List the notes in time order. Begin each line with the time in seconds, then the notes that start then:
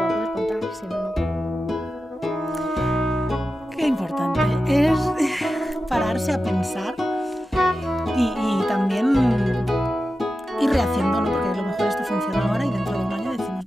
Already playing: E4
0.09 E4 G#4 B4
0.37 A4
0.61 E4 G#4 B4
0.91 D#5
1.16 E2 E3 B3
1.25 B3
1.33 B3
1.42 B3
1.50 B3
1.58 B3
1.65 B3 E4 G#4
1.69 B3 B4
1.79 B3
1.85 B3
1.92 B3
2.00 B3
2.08 B3
2.17 E4
2.22 E3 D#4 G#4 B4
2.77 B1 B2
3.29 C#4 E4 G#4 B4
3.37 C#4
3.46 C#4
3.51 C#4
3.59 C#4
3.66 C#4
3.73 C#4
3.80 C#4 E4 G#4 B4
3.89 C#4
3.96 C#4
4.08 C#4
4.35 B1 B2 D#4
4.45 D#4
4.50 D#4
4.60 D#4
4.66 D#4
4.73 D#4
4.87 B3 D#4 F#4
4.98 F#4
5.04 F#4
5.14 F#4
5.21 F#4
5.28 F#4
5.41 B3 D#4 E4 F#4
5.51 E4
5.60 E4
5.65 E4
5.72 E4
5.81 E4
5.92 F#2 F#3 D#4
6.03 D#4
6.12 D#4
6.21 D#4
6.27 D#4
6.33 D#4
6.40 D#4
6.45 B3 D#4 F#4 B4
6.53 D#4 B4
6.62 D#4 B4
6.69 D#4 B4
6.76 D#4 B4
6.83 D#4 B4
6.98 B3 D#4 F#4
7.52 E2 E3 F#4 B4
7.72 F#4 D#5
7.82 E4 C#5
8.06 B3 D#4 E4 G#4 B4
8.35 C#4 A4
8.59 B3 E4 G#4
8.89 A3 F#4
9.14 B1 B2 B3 G#4
9.22 B3 G#4
9.29 B3 G#4
9.38 B3 G#4
9.46 B3 G#4
9.53 B3 G#4
9.67 B3 E4 G#4 B4
10.20 B3 E4 G#4
10.48 A3 F#4
10.72 E2 E3 B3 G#4
11.00 C#4 A4
11.25 B3 E4 G#4
11.54 G#3 E4
11.78 B3 E4 G#4
12.07 D#4 B4
12.32 B1 G#3 E4 B4
12.41 E4 C#5
12.47 E4 C#5
12.54 E4 C#5
12.63 E4 C#5
12.71 E4 C#5
12.78 E4 C#5
12.85 B3 E4 G#4 C#5
12.93 E4 C#5
13.01 E4 C#5
13.09 E4 C#5
13.16 E4 C#5
13.24 E4 C#5
13.38 B3 E4 G#4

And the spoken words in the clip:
va a poder contar, si no, no. Qué importante es pararse a pensar y, y, también ir rehaciendo, ¿no? Porque a lo mejor esto funciona ahora y dentro de un año decimos,